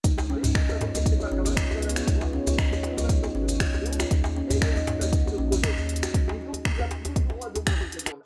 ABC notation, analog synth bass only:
X:1
M:4/4
L:1/16
Q:"Swing 16ths" 1/4=118
K:Dbmix
V:1 name="Analog synth bass" clef=bass
D,,2 z D,,2 z2 D,,2 z A,,,2 z D,,2 z | D,,2 z D,,2 z2 D,,2 z A,,,2 z D,,2 z | E,,2 z E,,2 z2 E,,2 z B,,,2 z E,,2 z | z16 |]